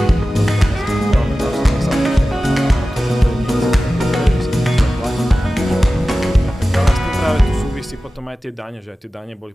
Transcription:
Already playing: D#5 D#6
0.08 G#1 G#3 B3 D#4 F#4, kick, ride, low conga, cabasa, shaker
0.22 muted clean electric guitar stroke, shaker
0.35 G#2, muted clean electric guitar stroke, open hi-hat, ride, high conga, low conga, cabasa, shaker
0.48 G#2 D#4, finger snap, cabasa, shaker
0.61 G#1 D#4 F#4 G#4 B4, kick, clap, ride, cabasa, shaker
0.75 G#4, shaker
0.87 G#2, open hi-hat, ride, cabasa
1.01 G#2, high conga, cabasa, shaker
1.13 C#2 C#4 E4 G#4 B4, kick, ride, cabasa, shaker
1.26 high conga, shaker
1.39 C#3 G#3 C#4 E4 B4, muted clean electric guitar stroke, open hi-hat, ride, cabasa, shaker
1.52 C#3 G#3 C#4 E4 B4, cabasa, shaker
1.65 C#2, muted clean electric guitar stroke, kick, clap, ride, cabasa, shaker
1.79 muted clean electric guitar stroke, low conga, shaker
1.91 C#3 G#3 C#4 E4 G#4 C#5, clap, open hi-hat, ride, high conga, cabasa, shaker
2.05 D#4, finger snap, cabasa, shaker
2.17 C#2, kick, ride, cabasa, shaker
2.31 F#4, muted clean electric guitar stroke, shaker
2.43 C#3 F#5, muted clean electric guitar stroke, open hi-hat, ride, high conga, cabasa, shaker
2.56 C#3, finger snap, cabasa, shaker
2.70 C#2 C#4 E4 G#4 B4 D#5, kick, clap, ride, cabasa
2.83 shaker
2.96 B2 B3 D#4 F#4 A#4, open hi-hat, ride, cabasa
3.10 B2, high conga, cabasa, shaker
3.22 B1, kick, ride, cabasa, shaker
3.36 high conga, shaker
3.48 B2 F#3 B3 D#4 A#4, muted clean electric guitar stroke, open hi-hat, ride, cabasa, shaker
3.61 B2 F#3 B3 D#4 A#4, cabasa, shaker
3.74 B1, muted clean electric guitar stroke, kick, clap, ride, cabasa
3.88 muted clean electric guitar stroke, low conga, shaker
4.00 B2 F#3 B3 D#4 F#4 A#4, open hi-hat, ride, high conga, cabasa, shaker
4.14 F#4, finger snap, cabasa, shaker
4.26 B1 F#3 B3 D#4 A#4, kick, ride, low conga, cabasa, shaker
4.40 muted clean electric guitar stroke, shaker
4.52 B2, muted clean electric guitar stroke, open hi-hat, ride, high conga, low conga, cabasa, shaker
4.66 B2 D#4, finger snap, cabasa, shaker
4.78 B1 B3 D#4 F#4 A#4, kick, clap, ride, cabasa, shaker
4.93 shaker
5.04 B2, open hi-hat, ride, cabasa, shaker
5.18 B2, high conga, cabasa, shaker
5.31 F#1 C#4 E4 F#4 B4, kick, ride, cabasa, shaker
5.43 D#4, high conga, shaker
5.57 F#2 F#3 C#4 E4 B4, finger snap, muted clean electric guitar stroke, open hi-hat, ride, cabasa, shaker
5.70 F#2 F#3 C#4 E4 B4, cabasa
5.83 F#1, muted clean electric guitar stroke, kick, clap, ride, cabasa
5.96 muted clean electric guitar stroke, open hi-hat, low conga, shaker
6.08 F#2 F#3 C#4 E4 F#4 C#5, clap, open hi-hat, ride, high conga, cabasa, shaker
6.23 finger snap, cabasa
6.34 F#1, kick, ride, cabasa, shaker
6.48 muted clean electric guitar stroke, shaker
6.61 F#2, muted clean electric guitar stroke, open hi-hat, ride, high conga, cabasa, shaker
6.74 F#2 B3, finger snap, cabasa, shaker
6.87 F#1 C#4 E4 F#4 B4, kick, clap, ride, cabasa
7.01 shaker
7.13 F#2, open hi-hat, ride, cabasa, shaker
7.27 F#2, high conga, cabasa, shaker
7.38 G#1 D#3 G#3 B3 F#4 G#4 B4, kick

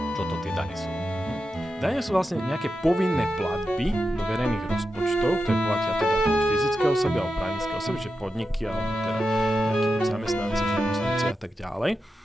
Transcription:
Already playing: D2 D4 B4 B5
0.18 E2
0.45 F#2 A5
0.72 E2 C#4 A4 E5
0.99 F#2
1.26 D2
1.54 E2 B3 G#4
1.80 F#2
2.07 D2
2.34 A2 E4 E5
2.87 A4 C#5 A5
3.14 E2
3.40 G#4 G#5
3.66 F#4 C#5 F#5
3.92 G#2 F4 F5
4.19 E4 E5
4.45 D4 B4 D5
4.69 G#2 E4 E5
4.95 F4 F5
5.23 B4
5.48 A2 E4 E5
6.00 A4 C#5 A5
6.26 D2 G#4 G#5
6.79 F#4 B4 F#5
7.06 E2 E4 E5
7.60 B4
7.86 B2
8.41 B4
8.67 A2 E4 C#5 E5
9.20 A4 A5
9.73 G#4 G#5
10.00 F#4 F#5
10.25 G#2 F4 B4 F5
10.51 E4 E5
10.77 D4 D5
11.03 B2 E4 E5
11.28 F4 F5

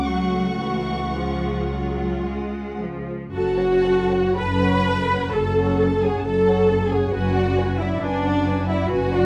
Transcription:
Already playing: C#2 F#5
0.05 F#3 A3 F#4 C#6
0.61 E3
1.16 F3 G#3 F4
1.72 F#3
2.27 G#3
2.80 F3
3.33 F#1 F#2 F#4 A4 F#5 A5
3.58 C#5 F#5
3.84 A4 A5
4.12 C#5 F#5
4.37 F#1 F#2 A4 B4 A5 B5
4.63 C#5 F#5
4.87 A4 A5
5.13 C#5 F#5
5.31 F#1 F#2 A4 A5
5.37 A4 A5
5.60 C#5 F#5
5.81 A4 A5
6.02 G#4 C#5 F#5 G#5
6.22 F#1 F#2 A4 A5
6.27 A4 A5
6.47 C#5 F#5
6.68 A4 A5
6.88 G#4 C#5 F#5 G#5
7.06 G#4
7.11 F#1 F#2 F#4 B4 F#5 G#5
7.35 D5 F#5
7.57 B4 G#5
7.77 E4 D5 E5 F#5
7.99 F#1 F#2 D4 B4 D5 G#5
8.25 D5 F#5
8.46 B4 G#5
8.67 E4 D5 E5 F#5
8.88 F#1 F#2 F#4 B4 F#5 G#5
9.12 D5 F#5

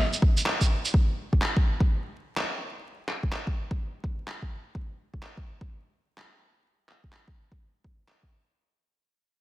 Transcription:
0.13 shaker
0.22 kick
0.37 shaker
0.46 clap
0.61 kick, shaker
0.85 shaker
0.94 kick
1.33 kick
1.42 clap
1.57 kick
1.80 kick
2.37 clap
3.09 clap
3.23 kick
3.32 clap
3.47 kick
3.71 kick
4.04 kick
4.28 clap
4.42 kick
4.75 kick
5.14 kick
5.23 clap
5.37 kick
5.61 kick
6.18 clap
6.89 clap
7.04 kick
7.12 clap
7.28 kick
7.52 kick
7.84 kick
8.08 clap
8.23 kick

